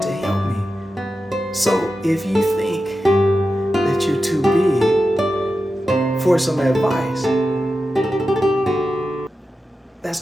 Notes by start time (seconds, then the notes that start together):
Already playing: D3 F#3 D4 E4 E5
0.23 G2 D5
0.97 B3
1.32 C5
1.66 B3 D4 B4
2.35 A4
3.05 G2 G4
3.74 B3 F4
4.44 B3 F4 G4
4.81 A4
5.19 D5
5.88 C3 C5
6.57 C4 E4
6.75 A4
6.90 B4
7.24 C3 A4
7.95 C4 D#4 G4
8.04 A4
8.12 G4
8.20 A4
8.28 G4
8.36 A4
8.42 G4
8.66 D3 F#4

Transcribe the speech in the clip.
to help me. So if you think that you're too big for some advice, that's